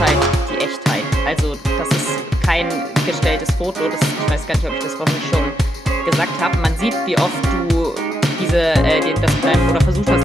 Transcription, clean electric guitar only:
0.07 muted clean electric guitar stroke
0.22 muted clean electric guitar stroke
0.34 muted clean electric guitar stroke
0.48 C#4 G#4 C5
0.60 C#4 G#4 C5
0.75 muted clean electric guitar stroke
0.86 muted clean electric guitar stroke
1.01 C#4 G#4 C#5
1.13 C#4 G#4 C5
1.28 muted clean electric guitar stroke
1.39 muted clean electric guitar stroke
1.54 muted clean electric guitar stroke
1.65 C#4 G#4 C5
1.79 C#4 G#4 C#5
2.06 C#4 G#4 C5
2.18 muted clean electric guitar stroke
2.32 muted clean electric guitar stroke
2.44 muted clean electric guitar stroke
2.58 C#4 F4 G4
2.70 C#4 F4 G4
2.85 muted clean electric guitar stroke
2.96 muted clean electric guitar stroke
3.11 C#4 F4 A#4
3.22 C#4 F4 G4
3.37 muted clean electric guitar stroke
3.49 muted clean electric guitar stroke
3.64 muted clean electric guitar stroke
3.75 G#3 D#4 G4
3.90 G#3 D#4 G#4
4.02 muted clean electric guitar stroke
4.17 G#3 D#4 G4
4.29 muted clean electric guitar stroke
4.43 muted clean electric guitar stroke
4.55 muted clean electric guitar stroke
4.69 C#4 G#4 C5
4.81 C#4 G#4 C5
4.96 muted clean electric guitar stroke
5.22 C#4 G#4 C#5
5.33 C#4 G#4 C5
5.48 muted clean electric guitar stroke
5.59 muted clean electric guitar stroke
5.75 muted clean electric guitar stroke
5.85 C#4 G#4 C5
6.00 C#4 G#4 C#5
6.12 muted clean electric guitar stroke
6.27 C#4 G#4 C5
6.38 C#4 F4 G4
6.53 muted clean electric guitar stroke
6.65 muted clean electric guitar stroke
6.79 C#4 F4 G4
6.91 C#4 F4 G4
7.05 muted clean electric guitar stroke
7.17 muted clean electric guitar stroke
7.32 C#4 F4 A#4
7.43 C#4 F4 G4
7.59 muted clean electric guitar stroke
7.70 muted clean electric guitar stroke
7.85 muted clean electric guitar stroke
7.96 G#3 D#4 G4
8.11 G#3 D#4 G#4
8.23 muted clean electric guitar stroke
8.37 G#3 D#4 G4
8.49 muted clean electric guitar stroke
8.64 muted clean electric guitar stroke
8.75 muted clean electric guitar stroke
8.90 C#4 G#4 C5
9.01 C#4 G#4 C5
9.16 muted clean electric guitar stroke
9.28 muted clean electric guitar stroke
9.43 C#4 G#4 C#5
9.54 C#4 G#4 C5
9.69 muted clean electric guitar stroke
9.80 muted clean electric guitar stroke
9.95 muted clean electric guitar stroke
10.07 C#4 G#4 C5

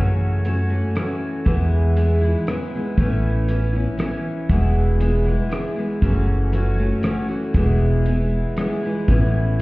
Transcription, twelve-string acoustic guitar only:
Already playing: F#2 C#3 E3 A3 C#4 F#4
0.45 E3 A3 C#4 F#4
0.69 E3 A3 C#4 F#4
0.95 E3 A3 C#4
0.99 F#4
1.45 E2 B2 E3 G#3 B3 E4
1.96 E3 G#3 B3 E4
2.21 E3 G#3 B3 E4
2.48 E3 G#3 B3 E4
2.74 E3 G#3 B3 E4
2.98 A2 E3 B3 C#4 E4
3.48 E3 B3 C#4 E4
3.73 B3 C#4 E4
3.97 E3 B3 C#4 E4
4.49 E2 B2 E3 G#3 B3 E4
4.99 E3 G#3 B3 E4
5.24 E3 G#3 B3 E4
5.49 E3 G#3 B3 E4
5.76 E3 G#3 B3 E4
6.01 F#2 C#3 E3 A3 C#4 F#4
6.52 E3 A3 C#4 F#4
6.78 E3 A3 C#4 F#4
7.04 E3 A3 C#4 F#4
7.28 E3 A3 C#4 F#4
7.54 E2 B2 E3 G#3 B3 E4
8.06 E3 G#3 B3 E4
8.57 E3 G#3 B3 E4
8.83 E3 G#3 B3 E4
9.09 A2 E3 B3 C#4 E4

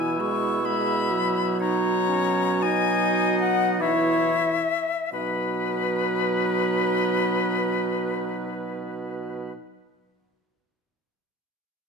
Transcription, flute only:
Already playing: G#5
0.20 C#6
0.65 B5
1.60 A#5
2.62 G#5
3.40 F#5
3.80 E5
5.13 B4

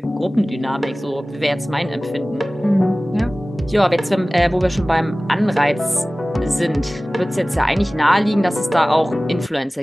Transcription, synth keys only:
0.03 D3 A3 B3 C#4 F#4
1.85 A4 D5
2.01 F#4 B4
2.40 F#4 C#5
2.63 A4 D5
2.79 B2 E3 G3 B3 D4 F#4
5.56 F#4 B4
5.79 B4 E5
5.96 A4 D5
6.19 F#4 B4
6.34 D3 A3 B3 C#4 F#4
8.33 E4 A4
8.56 F#4 B4
8.72 A4 D5
8.95 F#4 B4
9.11 B2 E3 G3 B3 D4 F#4

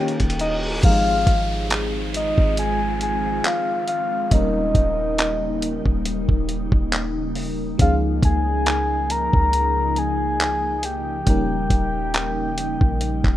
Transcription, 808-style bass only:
0.20 D#1
0.84 G#1
1.27 G#1
2.38 G#1
4.31 D#1
4.75 D#1
5.86 D#1
6.29 D#1
6.72 D#1
7.79 C#2
8.23 C#2
9.33 C#2
11.27 D#1
11.70 D#1
12.81 A#1
13.24 D#1

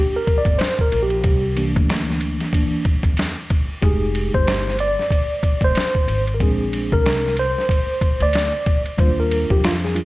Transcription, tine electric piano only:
Already playing: G4
0.16 A#4
0.38 D5
0.58 C5
0.81 A#4
1.02 G4
1.56 E3 A#3 D4
2.55 E3 A#3 D4
3.82 G#3 D#4 G4 G#4
4.34 C5
4.81 D5
5.64 C5
6.34 A#4
6.40 G#3 C4 D4 G#4
6.93 A#4
7.39 C5
8.22 D5
8.98 G3 D4 F4 C5
9.20 A#4
9.51 G4
9.65 F4
9.84 G#4
9.95 G3 D4 F4

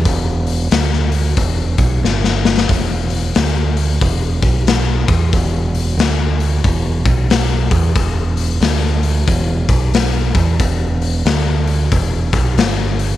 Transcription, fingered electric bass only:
0.05 E1
0.72 D2
1.37 E1
1.78 B1
2.03 G1
2.70 E1
3.36 D2
4.02 E1
4.43 B1
5.09 E2
5.33 E1
5.97 D2
6.65 E1
7.06 B1
7.71 E2
7.95 E1
8.61 D2
9.28 E1
9.69 B1
10.35 E2
10.60 E1
11.25 D2
11.92 E1
12.33 B1
12.57 G1

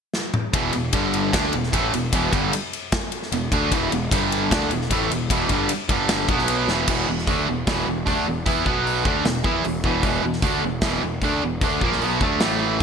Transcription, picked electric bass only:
0.53 E1
0.74 E1
0.93 G1
1.34 D2
1.53 E1
1.73 A1
1.93 E1
2.13 E1
2.32 G1
3.32 E1
3.52 D2
3.72 E1
3.91 E1
4.11 G1
4.51 D2
4.70 E1
4.91 A1
5.10 E1
5.30 E1
5.50 G1
5.89 G1
6.28 B1
6.68 E1
6.88 E1
7.07 E1
7.27 D2
7.47 E1
7.67 E1
7.87 E1
8.07 D2
8.27 E1
8.46 E2
8.66 B1
9.05 D2
9.25 E1
9.44 E2
9.65 E1
9.83 E1
10.03 E1
10.24 E1
10.42 D2
10.63 E1
10.82 E1
11.02 E1
11.21 D2
11.42 E1
11.62 D2
11.81 A#1
12.02 B1
12.21 D2
12.41 A1

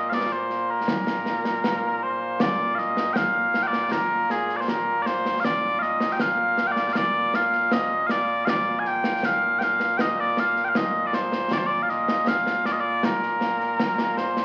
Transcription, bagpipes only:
Already playing: A#2 A#3 F4
0.10 D5 F5
0.33 C5
0.70 A#4
2.03 C5
2.41 D5
2.75 D#5 F5
3.13 F5 G5
3.63 G5
3.67 D5
3.92 A#4
4.31 G#4
4.57 D5
4.61 C5
4.69 A#4
5.02 D5
5.07 C5
5.40 F5
5.44 D5
5.79 D#5 F5
6.12 G5
6.21 F5
6.67 G5
6.72 D5
6.93 F5
6.97 D5
7.35 F5
7.73 D#5
8.07 D5 F5
8.45 F5
8.49 D5
8.79 G#5
8.87 G5
9.25 F5
9.59 G5
9.63 F5
9.98 D#5 G5
10.20 D5
10.40 F5
10.65 G5
10.69 F5
10.77 D#5
11.07 D5
11.15 C5
11.53 D5
11.58 C5
11.67 D5
11.82 F5
11.90 D#5
12.28 F5
12.66 D5
12.72 D#5
12.80 D5
13.05 A#4
14.17 C5

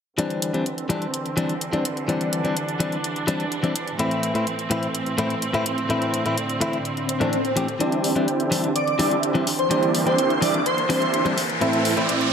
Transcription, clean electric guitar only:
0.18 E3 G3 C4 D4
0.54 E3 G3 C4 D4
0.89 E3 G3 C4 D4
1.37 E3 G3 C4 D4
1.73 E3 G3 C4 D4
2.08 E3 G3 C4 D4
2.44 E3 G3 C4 D4
2.80 E3 G3 C4 D4
3.27 E3 G3 C4 D4
3.63 E3 G3 C4 D4
3.99 A2 E3 A3 C4 E4
4.34 A2 E3 A3 C4 E4
4.70 A2 E3 A3 C4 E4
5.18 A2 E3 A3 C4 E4
5.53 A2 E3 A3 C4 E4
5.89 A2 E3 A3 C4 E4
6.25 A2 E3 A3 C4 E4
6.61 A2 E3 A3 C4 E4
7.20 A2 E3 A3 C4 D4
7.56 E3 A3 C4 G4
7.79 E3 G3 C4 D4
8.15 E3 G3 C4 D4
8.51 E3 G3 C4 D4
8.99 E3 G3 C4 D4
9.34 E3 G3 C4 D4
9.70 E3 G3 C4 D4
10.06 E3 G3 C4 D4
10.41 E3 G3 C4 D4
10.89 E3 G3 C4 D4
11.25 E3 G3 C4 D4
11.61 A2 E3 A3 C4 E4
11.96 A2 E3 A3 C4 E4

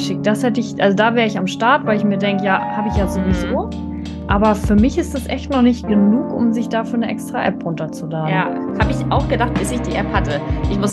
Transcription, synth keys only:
Already playing: D3 F#3 G#3 C#4
1.84 D3 F#3 G#3 D5
1.89 A#3
2.23 F#5
2.47 G#5
2.60 A#5
2.91 D#2 F3
2.96 G3 A#3
3.01 D4
5.83 F3 A3
5.91 C4 D4
8.32 D4 A4
8.45 C4 F4
8.68 G3 C4
8.76 G3 A#3
8.83 D4 D#4

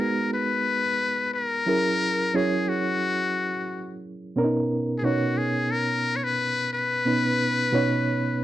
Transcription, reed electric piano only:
Already playing: G#3 B3 D#4 F#4 G#4 A#4 B4
1.66 F#3 C#4 E4 G#4 A#4
2.34 F#3 C#4 E4 G#4 C#5
4.36 B2 B3 C#4 D4 A#4
4.44 D#4
5.03 B2 B3 C#4 D#4 C#5
7.05 B2 B3 C#4 D#4 B4
7.72 B2 B3 C#4 D#4 C#5

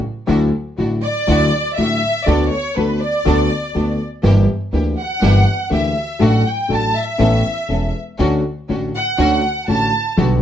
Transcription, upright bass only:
0.29 D2
0.79 A1
1.28 D2
1.78 A1
2.28 D2
2.77 D2
3.26 D2
3.75 D2
4.24 G1
4.73 D2
5.22 G1
5.71 D2
6.20 A1
6.70 A1
7.19 A1
7.69 E1
8.19 D2
8.69 A1
9.18 D2
9.68 A1
10.18 B1

